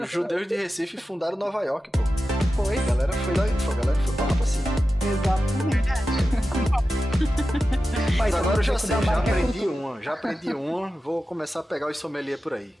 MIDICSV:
0, 0, Header, 1, 4, 480
1, 0, Start_track
1, 0, Key_signature, 0, "major"
1, 0, Tempo, 472441
1, 1970, Time_signature, 4, 2, 24, 8
1, 11977, End_track
2, 0, Start_track
2, 0, Title_t, "Supersaw synth"
2, 0, Program_c, 0, 81
2, 1969, Note_on_c, 0, 64, 86
2, 1969, Note_on_c, 0, 72, 85
2, 1970, Note_on_c, 0, 55, 91
2, 1970, Note_on_c, 0, 60, 86
2, 1970, Note_on_c, 0, 76, 107
2, 2301, Note_off_c, 0, 55, 0
2, 2301, Note_off_c, 0, 60, 0
2, 2301, Note_off_c, 0, 64, 0
2, 2301, Note_off_c, 0, 72, 0
2, 2301, Note_off_c, 0, 76, 0
2, 2330, Note_on_c, 0, 55, 94
2, 2330, Note_on_c, 0, 60, 87
2, 2330, Note_on_c, 0, 64, 88
2, 2330, Note_on_c, 0, 72, 85
2, 2330, Note_on_c, 0, 81, 107
2, 2781, Note_off_c, 0, 55, 0
2, 2781, Note_off_c, 0, 60, 0
2, 2781, Note_off_c, 0, 64, 0
2, 2781, Note_off_c, 0, 72, 0
2, 2781, Note_off_c, 0, 81, 0
2, 2810, Note_on_c, 0, 55, 85
2, 2810, Note_on_c, 0, 60, 83
2, 2810, Note_on_c, 0, 64, 81
2, 2810, Note_on_c, 0, 72, 82
2, 2810, Note_on_c, 0, 79, 101
2, 2990, Note_off_c, 0, 55, 0
2, 2990, Note_off_c, 0, 60, 0
2, 2990, Note_off_c, 0, 64, 0
2, 2990, Note_off_c, 0, 72, 0
2, 2990, Note_off_c, 0, 79, 0
2, 3170, Note_on_c, 0, 55, 79
2, 3170, Note_on_c, 0, 60, 74
2, 3170, Note_on_c, 0, 64, 73
2, 3170, Note_on_c, 0, 72, 77
2, 3170, Note_on_c, 0, 76, 89
2, 3459, Note_off_c, 0, 55, 0
2, 3459, Note_off_c, 0, 60, 0
2, 3459, Note_off_c, 0, 64, 0
2, 3459, Note_off_c, 0, 72, 0
2, 3459, Note_off_c, 0, 76, 0
2, 3530, Note_on_c, 0, 55, 76
2, 3530, Note_on_c, 0, 60, 67
2, 3530, Note_on_c, 0, 64, 65
2, 3530, Note_on_c, 0, 72, 70
2, 3530, Note_on_c, 0, 76, 84
2, 3861, Note_off_c, 0, 55, 0
2, 3861, Note_off_c, 0, 60, 0
2, 3861, Note_off_c, 0, 64, 0
2, 3861, Note_off_c, 0, 72, 0
2, 3861, Note_off_c, 0, 76, 0
2, 3890, Note_on_c, 0, 55, 90
2, 3890, Note_on_c, 0, 60, 86
2, 3890, Note_on_c, 0, 62, 85
2, 3890, Note_on_c, 0, 72, 85
2, 3890, Note_on_c, 0, 74, 101
2, 4221, Note_off_c, 0, 55, 0
2, 4221, Note_off_c, 0, 60, 0
2, 4221, Note_off_c, 0, 62, 0
2, 4221, Note_off_c, 0, 72, 0
2, 4221, Note_off_c, 0, 74, 0
2, 4250, Note_on_c, 0, 55, 93
2, 4250, Note_on_c, 0, 60, 87
2, 4250, Note_on_c, 0, 62, 87
2, 4250, Note_on_c, 0, 72, 89
2, 4250, Note_on_c, 0, 77, 102
2, 4701, Note_off_c, 0, 55, 0
2, 4701, Note_off_c, 0, 60, 0
2, 4701, Note_off_c, 0, 62, 0
2, 4701, Note_off_c, 0, 72, 0
2, 4701, Note_off_c, 0, 77, 0
2, 4730, Note_on_c, 0, 55, 87
2, 4730, Note_on_c, 0, 60, 85
2, 4730, Note_on_c, 0, 62, 85
2, 4730, Note_on_c, 0, 72, 81
2, 4730, Note_on_c, 0, 76, 97
2, 4910, Note_off_c, 0, 55, 0
2, 4910, Note_off_c, 0, 60, 0
2, 4910, Note_off_c, 0, 62, 0
2, 4910, Note_off_c, 0, 72, 0
2, 4910, Note_off_c, 0, 76, 0
2, 5089, Note_on_c, 0, 55, 80
2, 5089, Note_on_c, 0, 60, 77
2, 5089, Note_on_c, 0, 62, 77
2, 5089, Note_on_c, 0, 72, 75
2, 5089, Note_on_c, 0, 74, 92
2, 5378, Note_off_c, 0, 55, 0
2, 5378, Note_off_c, 0, 60, 0
2, 5378, Note_off_c, 0, 62, 0
2, 5378, Note_off_c, 0, 72, 0
2, 5378, Note_off_c, 0, 74, 0
2, 5449, Note_on_c, 0, 55, 74
2, 5449, Note_on_c, 0, 60, 70
2, 5449, Note_on_c, 0, 62, 70
2, 5449, Note_on_c, 0, 72, 67
2, 5449, Note_on_c, 0, 74, 86
2, 5780, Note_off_c, 0, 72, 0
2, 5781, Note_off_c, 0, 55, 0
2, 5781, Note_off_c, 0, 60, 0
2, 5781, Note_off_c, 0, 62, 0
2, 5781, Note_off_c, 0, 74, 0
2, 5809, Note_on_c, 0, 55, 96
2, 5809, Note_on_c, 0, 60, 90
2, 5809, Note_on_c, 0, 64, 82
2, 5809, Note_on_c, 0, 72, 87
2, 5809, Note_on_c, 0, 76, 103
2, 6141, Note_off_c, 0, 55, 0
2, 6141, Note_off_c, 0, 60, 0
2, 6141, Note_off_c, 0, 64, 0
2, 6141, Note_off_c, 0, 72, 0
2, 6141, Note_off_c, 0, 76, 0
2, 6169, Note_on_c, 0, 55, 96
2, 6169, Note_on_c, 0, 60, 90
2, 6169, Note_on_c, 0, 64, 87
2, 6169, Note_on_c, 0, 72, 88
2, 6169, Note_on_c, 0, 81, 108
2, 6621, Note_off_c, 0, 55, 0
2, 6621, Note_off_c, 0, 60, 0
2, 6621, Note_off_c, 0, 64, 0
2, 6621, Note_off_c, 0, 72, 0
2, 6621, Note_off_c, 0, 81, 0
2, 6649, Note_on_c, 0, 55, 87
2, 6649, Note_on_c, 0, 60, 81
2, 6649, Note_on_c, 0, 64, 79
2, 6649, Note_on_c, 0, 79, 97
2, 6650, Note_on_c, 0, 72, 80
2, 6830, Note_off_c, 0, 55, 0
2, 6830, Note_off_c, 0, 60, 0
2, 6830, Note_off_c, 0, 64, 0
2, 6830, Note_off_c, 0, 72, 0
2, 6830, Note_off_c, 0, 79, 0
2, 7009, Note_on_c, 0, 55, 78
2, 7009, Note_on_c, 0, 60, 73
2, 7009, Note_on_c, 0, 64, 76
2, 7009, Note_on_c, 0, 72, 73
2, 7009, Note_on_c, 0, 76, 91
2, 7298, Note_off_c, 0, 55, 0
2, 7298, Note_off_c, 0, 60, 0
2, 7298, Note_off_c, 0, 64, 0
2, 7298, Note_off_c, 0, 72, 0
2, 7298, Note_off_c, 0, 76, 0
2, 7369, Note_on_c, 0, 55, 75
2, 7369, Note_on_c, 0, 60, 67
2, 7369, Note_on_c, 0, 76, 83
2, 7370, Note_on_c, 0, 64, 68
2, 7370, Note_on_c, 0, 72, 69
2, 7701, Note_off_c, 0, 55, 0
2, 7701, Note_off_c, 0, 60, 0
2, 7701, Note_off_c, 0, 64, 0
2, 7701, Note_off_c, 0, 72, 0
2, 7701, Note_off_c, 0, 76, 0
2, 7729, Note_on_c, 0, 57, 90
2, 7729, Note_on_c, 0, 62, 84
2, 7729, Note_on_c, 0, 65, 87
2, 7729, Note_on_c, 0, 74, 82
2, 7729, Note_on_c, 0, 77, 101
2, 8060, Note_off_c, 0, 62, 0
2, 8061, Note_off_c, 0, 57, 0
2, 8061, Note_off_c, 0, 65, 0
2, 8061, Note_off_c, 0, 74, 0
2, 8061, Note_off_c, 0, 77, 0
2, 8089, Note_on_c, 0, 57, 96
2, 8089, Note_on_c, 0, 62, 92
2, 8089, Note_on_c, 0, 65, 87
2, 8089, Note_on_c, 0, 74, 87
2, 8089, Note_on_c, 0, 81, 110
2, 8540, Note_off_c, 0, 81, 0
2, 8541, Note_off_c, 0, 57, 0
2, 8541, Note_off_c, 0, 62, 0
2, 8541, Note_off_c, 0, 65, 0
2, 8541, Note_off_c, 0, 74, 0
2, 8569, Note_on_c, 0, 57, 92
2, 8569, Note_on_c, 0, 62, 82
2, 8569, Note_on_c, 0, 65, 78
2, 8569, Note_on_c, 0, 74, 81
2, 8569, Note_on_c, 0, 79, 99
2, 8750, Note_off_c, 0, 57, 0
2, 8750, Note_off_c, 0, 62, 0
2, 8750, Note_off_c, 0, 65, 0
2, 8750, Note_off_c, 0, 74, 0
2, 8750, Note_off_c, 0, 79, 0
2, 9049, Note_on_c, 0, 57, 98
2, 9049, Note_on_c, 0, 62, 91
2, 9049, Note_on_c, 0, 65, 91
2, 9049, Note_on_c, 0, 74, 87
2, 9049, Note_on_c, 0, 76, 108
2, 9141, Note_off_c, 0, 57, 0
2, 9141, Note_off_c, 0, 62, 0
2, 9141, Note_off_c, 0, 65, 0
2, 9141, Note_off_c, 0, 74, 0
2, 9141, Note_off_c, 0, 76, 0
2, 9169, Note_on_c, 0, 57, 105
2, 9169, Note_on_c, 0, 62, 90
2, 9169, Note_on_c, 0, 74, 93
2, 9169, Note_on_c, 0, 81, 106
2, 9409, Note_off_c, 0, 57, 0
2, 9409, Note_off_c, 0, 62, 0
2, 9409, Note_off_c, 0, 74, 0
2, 9409, Note_off_c, 0, 81, 0
2, 9409, Note_on_c, 0, 55, 86
2, 9409, Note_on_c, 0, 76, 96
2, 9410, Note_on_c, 0, 60, 83
2, 9410, Note_on_c, 0, 64, 84
2, 9410, Note_on_c, 0, 72, 80
2, 9588, Note_off_c, 0, 55, 0
2, 9588, Note_off_c, 0, 60, 0
2, 9588, Note_off_c, 0, 64, 0
2, 9588, Note_off_c, 0, 72, 0
2, 9588, Note_off_c, 0, 76, 0
2, 11977, End_track
3, 0, Start_track
3, 0, Title_t, "Analog synth bass"
3, 0, Program_c, 1, 38
3, 1970, Note_on_c, 1, 36, 90
3, 2306, Note_off_c, 1, 36, 0
3, 2329, Note_on_c, 1, 36, 99
3, 2785, Note_off_c, 1, 36, 0
3, 2810, Note_on_c, 1, 36, 101
3, 3146, Note_off_c, 1, 36, 0
3, 3170, Note_on_c, 1, 36, 99
3, 3506, Note_off_c, 1, 36, 0
3, 3530, Note_on_c, 1, 36, 102
3, 3866, Note_off_c, 1, 36, 0
3, 3890, Note_on_c, 1, 31, 91
3, 4226, Note_off_c, 1, 31, 0
3, 4250, Note_on_c, 1, 31, 94
3, 4706, Note_off_c, 1, 31, 0
3, 4730, Note_on_c, 1, 31, 97
3, 5066, Note_off_c, 1, 31, 0
3, 5090, Note_on_c, 1, 31, 98
3, 5426, Note_off_c, 1, 31, 0
3, 5450, Note_on_c, 1, 43, 101
3, 5786, Note_off_c, 1, 43, 0
3, 5809, Note_on_c, 1, 36, 96
3, 6146, Note_off_c, 1, 36, 0
3, 6170, Note_on_c, 1, 36, 97
3, 6626, Note_off_c, 1, 36, 0
3, 6649, Note_on_c, 1, 36, 101
3, 6985, Note_off_c, 1, 36, 0
3, 7009, Note_on_c, 1, 36, 99
3, 7345, Note_off_c, 1, 36, 0
3, 7369, Note_on_c, 1, 36, 102
3, 7705, Note_off_c, 1, 36, 0
3, 7729, Note_on_c, 1, 38, 94
3, 8065, Note_off_c, 1, 38, 0
3, 8089, Note_on_c, 1, 38, 96
3, 8545, Note_off_c, 1, 38, 0
3, 8569, Note_on_c, 1, 38, 101
3, 8726, Note_off_c, 1, 38, 0
3, 9049, Note_on_c, 1, 38, 96
3, 9146, Note_off_c, 1, 38, 0
3, 9169, Note_on_c, 1, 38, 96
3, 9403, Note_off_c, 1, 38, 0
3, 9409, Note_on_c, 1, 36, 97
3, 9633, Note_off_c, 1, 36, 0
3, 11977, End_track
4, 0, Start_track
4, 0, Title_t, "Drums"
4, 1969, Note_on_c, 9, 36, 119
4, 1970, Note_on_c, 9, 42, 70
4, 1973, Note_on_c, 9, 82, 44
4, 2071, Note_off_c, 9, 36, 0
4, 2072, Note_off_c, 9, 42, 0
4, 2074, Note_off_c, 9, 82, 0
4, 2090, Note_on_c, 9, 42, 43
4, 2191, Note_off_c, 9, 42, 0
4, 2210, Note_on_c, 9, 46, 108
4, 2212, Note_on_c, 9, 82, 81
4, 2311, Note_off_c, 9, 46, 0
4, 2314, Note_off_c, 9, 82, 0
4, 2330, Note_on_c, 9, 37, 62
4, 2330, Note_on_c, 9, 42, 40
4, 2333, Note_on_c, 9, 82, 33
4, 2432, Note_off_c, 9, 37, 0
4, 2432, Note_off_c, 9, 42, 0
4, 2434, Note_off_c, 9, 82, 0
4, 2449, Note_on_c, 9, 36, 121
4, 2450, Note_on_c, 9, 42, 68
4, 2451, Note_on_c, 9, 38, 124
4, 2453, Note_on_c, 9, 82, 46
4, 2551, Note_off_c, 9, 36, 0
4, 2551, Note_off_c, 9, 42, 0
4, 2552, Note_off_c, 9, 38, 0
4, 2554, Note_off_c, 9, 82, 0
4, 2570, Note_on_c, 9, 46, 62
4, 2573, Note_on_c, 9, 82, 32
4, 2672, Note_off_c, 9, 46, 0
4, 2674, Note_off_c, 9, 82, 0
4, 2690, Note_on_c, 9, 46, 109
4, 2693, Note_on_c, 9, 82, 80
4, 2792, Note_off_c, 9, 46, 0
4, 2794, Note_off_c, 9, 82, 0
4, 2810, Note_on_c, 9, 42, 41
4, 2812, Note_on_c, 9, 82, 34
4, 2912, Note_off_c, 9, 42, 0
4, 2914, Note_off_c, 9, 82, 0
4, 2930, Note_on_c, 9, 36, 122
4, 2930, Note_on_c, 9, 42, 71
4, 2933, Note_on_c, 9, 82, 44
4, 3031, Note_off_c, 9, 36, 0
4, 3032, Note_off_c, 9, 42, 0
4, 3034, Note_off_c, 9, 82, 0
4, 3050, Note_on_c, 9, 42, 44
4, 3152, Note_off_c, 9, 42, 0
4, 3170, Note_on_c, 9, 46, 106
4, 3173, Note_on_c, 9, 82, 81
4, 3272, Note_off_c, 9, 46, 0
4, 3274, Note_off_c, 9, 82, 0
4, 3290, Note_on_c, 9, 42, 43
4, 3293, Note_on_c, 9, 82, 34
4, 3392, Note_off_c, 9, 42, 0
4, 3394, Note_off_c, 9, 82, 0
4, 3409, Note_on_c, 9, 36, 115
4, 3410, Note_on_c, 9, 42, 69
4, 3411, Note_on_c, 9, 38, 123
4, 3413, Note_on_c, 9, 82, 43
4, 3511, Note_off_c, 9, 36, 0
4, 3512, Note_off_c, 9, 42, 0
4, 3513, Note_off_c, 9, 38, 0
4, 3514, Note_off_c, 9, 82, 0
4, 3530, Note_on_c, 9, 42, 44
4, 3533, Note_on_c, 9, 82, 32
4, 3632, Note_off_c, 9, 42, 0
4, 3634, Note_off_c, 9, 82, 0
4, 3650, Note_on_c, 9, 46, 110
4, 3652, Note_on_c, 9, 82, 75
4, 3751, Note_off_c, 9, 46, 0
4, 3754, Note_off_c, 9, 82, 0
4, 3770, Note_on_c, 9, 37, 78
4, 3770, Note_on_c, 9, 42, 41
4, 3773, Note_on_c, 9, 82, 34
4, 3872, Note_off_c, 9, 37, 0
4, 3872, Note_off_c, 9, 42, 0
4, 3874, Note_off_c, 9, 82, 0
4, 3889, Note_on_c, 9, 36, 122
4, 3890, Note_on_c, 9, 42, 64
4, 3893, Note_on_c, 9, 82, 43
4, 3991, Note_off_c, 9, 36, 0
4, 3992, Note_off_c, 9, 42, 0
4, 3995, Note_off_c, 9, 82, 0
4, 4010, Note_on_c, 9, 42, 40
4, 4112, Note_off_c, 9, 42, 0
4, 4130, Note_on_c, 9, 46, 115
4, 4133, Note_on_c, 9, 82, 75
4, 4232, Note_off_c, 9, 46, 0
4, 4234, Note_off_c, 9, 82, 0
4, 4250, Note_on_c, 9, 37, 59
4, 4250, Note_on_c, 9, 42, 40
4, 4252, Note_on_c, 9, 82, 31
4, 4351, Note_off_c, 9, 37, 0
4, 4351, Note_off_c, 9, 42, 0
4, 4354, Note_off_c, 9, 82, 0
4, 4369, Note_on_c, 9, 36, 127
4, 4370, Note_on_c, 9, 42, 69
4, 4371, Note_on_c, 9, 38, 127
4, 4372, Note_on_c, 9, 82, 44
4, 4471, Note_off_c, 9, 36, 0
4, 4472, Note_off_c, 9, 38, 0
4, 4472, Note_off_c, 9, 42, 0
4, 4474, Note_off_c, 9, 82, 0
4, 4490, Note_on_c, 9, 46, 65
4, 4492, Note_on_c, 9, 82, 33
4, 4591, Note_off_c, 9, 46, 0
4, 4594, Note_off_c, 9, 82, 0
4, 4609, Note_on_c, 9, 46, 112
4, 4612, Note_on_c, 9, 82, 76
4, 4711, Note_off_c, 9, 46, 0
4, 4714, Note_off_c, 9, 82, 0
4, 4730, Note_on_c, 9, 42, 41
4, 4732, Note_on_c, 9, 82, 33
4, 4831, Note_off_c, 9, 42, 0
4, 4834, Note_off_c, 9, 82, 0
4, 4849, Note_on_c, 9, 36, 127
4, 4849, Note_on_c, 9, 42, 70
4, 4852, Note_on_c, 9, 82, 42
4, 4951, Note_off_c, 9, 36, 0
4, 4951, Note_off_c, 9, 42, 0
4, 4954, Note_off_c, 9, 82, 0
4, 4969, Note_on_c, 9, 42, 41
4, 5071, Note_off_c, 9, 42, 0
4, 5089, Note_on_c, 9, 46, 112
4, 5091, Note_on_c, 9, 82, 81
4, 5190, Note_off_c, 9, 46, 0
4, 5193, Note_off_c, 9, 82, 0
4, 5209, Note_on_c, 9, 46, 67
4, 5212, Note_on_c, 9, 82, 35
4, 5311, Note_off_c, 9, 46, 0
4, 5314, Note_off_c, 9, 82, 0
4, 5329, Note_on_c, 9, 36, 124
4, 5329, Note_on_c, 9, 42, 71
4, 5330, Note_on_c, 9, 38, 122
4, 5332, Note_on_c, 9, 82, 44
4, 5431, Note_off_c, 9, 36, 0
4, 5431, Note_off_c, 9, 42, 0
4, 5432, Note_off_c, 9, 38, 0
4, 5433, Note_off_c, 9, 82, 0
4, 5449, Note_on_c, 9, 42, 43
4, 5452, Note_on_c, 9, 82, 32
4, 5551, Note_off_c, 9, 42, 0
4, 5553, Note_off_c, 9, 82, 0
4, 5569, Note_on_c, 9, 46, 106
4, 5572, Note_on_c, 9, 82, 77
4, 5671, Note_off_c, 9, 46, 0
4, 5673, Note_off_c, 9, 82, 0
4, 5690, Note_on_c, 9, 37, 82
4, 5690, Note_on_c, 9, 42, 41
4, 5692, Note_on_c, 9, 82, 32
4, 5791, Note_off_c, 9, 37, 0
4, 5791, Note_off_c, 9, 42, 0
4, 5794, Note_off_c, 9, 82, 0
4, 5809, Note_on_c, 9, 36, 127
4, 5809, Note_on_c, 9, 42, 62
4, 5812, Note_on_c, 9, 82, 42
4, 5911, Note_off_c, 9, 36, 0
4, 5911, Note_off_c, 9, 42, 0
4, 5914, Note_off_c, 9, 82, 0
4, 5929, Note_on_c, 9, 42, 40
4, 6031, Note_off_c, 9, 42, 0
4, 6049, Note_on_c, 9, 46, 114
4, 6052, Note_on_c, 9, 82, 78
4, 6151, Note_off_c, 9, 46, 0
4, 6153, Note_off_c, 9, 82, 0
4, 6169, Note_on_c, 9, 37, 64
4, 6169, Note_on_c, 9, 42, 40
4, 6172, Note_on_c, 9, 82, 33
4, 6271, Note_off_c, 9, 37, 0
4, 6271, Note_off_c, 9, 42, 0
4, 6273, Note_off_c, 9, 82, 0
4, 6289, Note_on_c, 9, 36, 127
4, 6289, Note_on_c, 9, 42, 67
4, 6290, Note_on_c, 9, 38, 125
4, 6292, Note_on_c, 9, 82, 43
4, 6391, Note_off_c, 9, 36, 0
4, 6391, Note_off_c, 9, 38, 0
4, 6391, Note_off_c, 9, 42, 0
4, 6393, Note_off_c, 9, 82, 0
4, 6410, Note_on_c, 9, 46, 70
4, 6412, Note_on_c, 9, 82, 30
4, 6511, Note_off_c, 9, 46, 0
4, 6514, Note_off_c, 9, 82, 0
4, 6529, Note_on_c, 9, 46, 112
4, 6532, Note_on_c, 9, 82, 78
4, 6631, Note_off_c, 9, 46, 0
4, 6634, Note_off_c, 9, 82, 0
4, 6649, Note_on_c, 9, 42, 38
4, 6652, Note_on_c, 9, 82, 34
4, 6751, Note_off_c, 9, 42, 0
4, 6754, Note_off_c, 9, 82, 0
4, 6769, Note_on_c, 9, 36, 125
4, 6769, Note_on_c, 9, 42, 66
4, 6772, Note_on_c, 9, 82, 44
4, 6871, Note_off_c, 9, 36, 0
4, 6871, Note_off_c, 9, 42, 0
4, 6873, Note_off_c, 9, 82, 0
4, 6889, Note_on_c, 9, 42, 41
4, 6991, Note_off_c, 9, 42, 0
4, 7009, Note_on_c, 9, 46, 115
4, 7012, Note_on_c, 9, 82, 76
4, 7111, Note_off_c, 9, 46, 0
4, 7114, Note_off_c, 9, 82, 0
4, 7130, Note_on_c, 9, 42, 41
4, 7133, Note_on_c, 9, 82, 32
4, 7232, Note_off_c, 9, 42, 0
4, 7234, Note_off_c, 9, 82, 0
4, 7249, Note_on_c, 9, 36, 126
4, 7249, Note_on_c, 9, 42, 66
4, 7250, Note_on_c, 9, 38, 126
4, 7252, Note_on_c, 9, 82, 45
4, 7351, Note_off_c, 9, 36, 0
4, 7351, Note_off_c, 9, 42, 0
4, 7352, Note_off_c, 9, 38, 0
4, 7354, Note_off_c, 9, 82, 0
4, 7370, Note_on_c, 9, 42, 39
4, 7372, Note_on_c, 9, 82, 31
4, 7471, Note_off_c, 9, 42, 0
4, 7474, Note_off_c, 9, 82, 0
4, 7490, Note_on_c, 9, 46, 109
4, 7492, Note_on_c, 9, 82, 74
4, 7591, Note_off_c, 9, 46, 0
4, 7594, Note_off_c, 9, 82, 0
4, 7609, Note_on_c, 9, 37, 84
4, 7609, Note_on_c, 9, 42, 39
4, 7612, Note_on_c, 9, 82, 32
4, 7711, Note_off_c, 9, 37, 0
4, 7711, Note_off_c, 9, 42, 0
4, 7714, Note_off_c, 9, 82, 0
4, 7729, Note_on_c, 9, 36, 118
4, 7730, Note_on_c, 9, 42, 64
4, 7732, Note_on_c, 9, 82, 42
4, 7831, Note_off_c, 9, 36, 0
4, 7831, Note_off_c, 9, 42, 0
4, 7834, Note_off_c, 9, 82, 0
4, 7850, Note_on_c, 9, 42, 38
4, 7852, Note_on_c, 9, 82, 32
4, 7951, Note_off_c, 9, 42, 0
4, 7954, Note_off_c, 9, 82, 0
4, 7970, Note_on_c, 9, 46, 119
4, 7972, Note_on_c, 9, 82, 79
4, 8071, Note_off_c, 9, 46, 0
4, 8074, Note_off_c, 9, 82, 0
4, 8090, Note_on_c, 9, 37, 64
4, 8090, Note_on_c, 9, 42, 38
4, 8092, Note_on_c, 9, 82, 33
4, 8191, Note_off_c, 9, 37, 0
4, 8191, Note_off_c, 9, 42, 0
4, 8194, Note_off_c, 9, 82, 0
4, 8209, Note_on_c, 9, 36, 127
4, 8210, Note_on_c, 9, 38, 118
4, 8210, Note_on_c, 9, 42, 65
4, 8212, Note_on_c, 9, 82, 43
4, 8311, Note_off_c, 9, 36, 0
4, 8311, Note_off_c, 9, 42, 0
4, 8312, Note_off_c, 9, 38, 0
4, 8314, Note_off_c, 9, 82, 0
4, 8330, Note_on_c, 9, 46, 68
4, 8333, Note_on_c, 9, 82, 31
4, 8432, Note_off_c, 9, 46, 0
4, 8434, Note_off_c, 9, 82, 0
4, 8450, Note_on_c, 9, 46, 111
4, 8452, Note_on_c, 9, 82, 79
4, 8551, Note_off_c, 9, 46, 0
4, 8554, Note_off_c, 9, 82, 0
4, 8570, Note_on_c, 9, 42, 38
4, 8572, Note_on_c, 9, 82, 34
4, 8672, Note_off_c, 9, 42, 0
4, 8674, Note_off_c, 9, 82, 0
4, 8689, Note_on_c, 9, 36, 120
4, 8690, Note_on_c, 9, 42, 62
4, 8693, Note_on_c, 9, 82, 43
4, 8791, Note_off_c, 9, 36, 0
4, 8792, Note_off_c, 9, 42, 0
4, 8794, Note_off_c, 9, 82, 0
4, 8810, Note_on_c, 9, 42, 39
4, 8813, Note_on_c, 9, 82, 32
4, 8912, Note_off_c, 9, 42, 0
4, 8914, Note_off_c, 9, 82, 0
4, 8930, Note_on_c, 9, 46, 114
4, 8932, Note_on_c, 9, 82, 81
4, 9031, Note_off_c, 9, 46, 0
4, 9034, Note_off_c, 9, 82, 0
4, 9050, Note_on_c, 9, 46, 66
4, 9053, Note_on_c, 9, 82, 33
4, 9152, Note_off_c, 9, 46, 0
4, 9154, Note_off_c, 9, 82, 0
4, 9169, Note_on_c, 9, 36, 117
4, 9170, Note_on_c, 9, 38, 119
4, 9170, Note_on_c, 9, 42, 67
4, 9172, Note_on_c, 9, 82, 43
4, 9271, Note_off_c, 9, 36, 0
4, 9271, Note_off_c, 9, 42, 0
4, 9272, Note_off_c, 9, 38, 0
4, 9274, Note_off_c, 9, 82, 0
4, 9290, Note_on_c, 9, 42, 38
4, 9292, Note_on_c, 9, 82, 32
4, 9391, Note_off_c, 9, 42, 0
4, 9394, Note_off_c, 9, 82, 0
4, 9409, Note_on_c, 9, 36, 107
4, 9409, Note_on_c, 9, 49, 85
4, 9511, Note_off_c, 9, 36, 0
4, 9511, Note_off_c, 9, 49, 0
4, 11977, End_track
0, 0, End_of_file